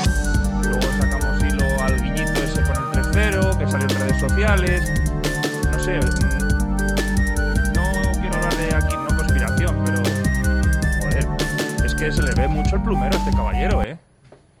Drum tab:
CC |x-------------------------------|--------------------------------|--------------------------------|--------------------------------|
HH |x-x-x-x-x---x-x-x-x-x-x-x---x-x-|x-x-x-x-x---x-x-x-x-x-x-x---x-x-|x-x-x-x-x---x-x-x-x-x-x-x---x-x-|x-x-x-x-x---o-x-x-x-x-x-x---xxxx|
CP |----------------x---------------|----------------x---------------|----------------x---------------|------------x---x---------------|
SD |----------------o---------------|----------------o---------------|----------------o---------------|------------o---o---------------|
BD |o-----o-------------o-------o---|o-----o-------------o-------o---|o-----o-------------o-------o---|o-----o-------------o-------o---|

CC |--------------------------------|--------------------------------|--------------------------------|--------------------------------|
HH |x-x-x-x-x---x-x-x-x-x-x-x---x-x-|x-x-x-x-x---x-x-x-x-x-x-x---x-x-|x-x-x-x-x---x-x-x-x-x-x-x---x-x-|x-x-x-x-x---o-x-x-x-x-x-x---xxxx|
CP |----------------x---------------|----------------x---------------|----------------x---------------|------------x---x---------------|
SD |----------------o---------------|----------------o---------------|----------------o---------------|------------o---o---------------|
BD |o-----o-------------o-------o---|o-----o-------------o-------o---|o-----o-------------o-------o---|o-----o-------------o-------o---|

CC |--------------------------------|
HH |--------------------------------|
CP |----------------x---------------|
SD |----------------o---------------|
BD |o-----o-------------o-------o---|